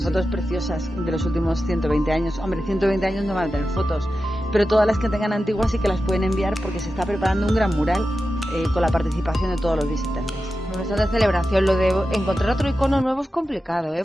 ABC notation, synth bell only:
X:1
M:4/4
L:1/8
Q:1/4=129
K:Bblyd
V:1 name="Synth bell"
e'2 d'2 e' d'3 | c'6- c' e' | d'2 c'2 d' e' z2 | d'6- d' f' |
e'2 d'2 e' d'3 | c'6- c' e' | d'2 c'2 d' e' z2 |]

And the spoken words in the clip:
sí. fotos preciosas de los últimos 120 años. Hombre, 120 años no van a tener fotos, pero todas las que tengan antiguas sí que las pueden enviar porque se está preparando un gran mural eh, con la participación de todos los visitantes. Bueno, está de celebración. Lo de encontrar otro icono nuevo es complicado, ¿eh?